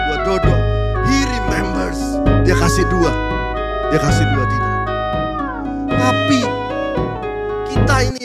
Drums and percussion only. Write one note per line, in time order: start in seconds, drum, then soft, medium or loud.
0.43 frame drum medium
1.48 frame drum medium
2.26 frame drum medium
3.31 frame drum soft
4.09 frame drum medium
4.35 frame drum soft
4.61 frame drum soft
5.13 frame drum soft
5.91 frame drum medium
6.97 frame drum medium
7.76 frame drum medium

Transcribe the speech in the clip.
buat Dodo, he remembers. Dia kasih dua. Dia kasih dua dinar. Tapi kita ini